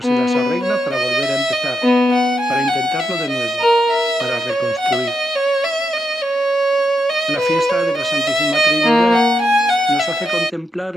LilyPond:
\new Staff \with { instrumentName = "Violin" } { \time 12/8 \key dis \phrygian \tempo 4. = 68 b8 b'8 cis''8 dis''8 e''8 dis''8 b8 fis''8 gis''8 fis''8 e''8 dis''8 | ais'8 e''8 dis''8 cis''8 fis''16 e''16 dis''8 cis''8 e''8 dis''8 cis''4. | dis''8 b'8 cis''8 dis''8 e''8 dis''8 ais8 fis''8 gis''8 fis''8 e''8 dis''8 | }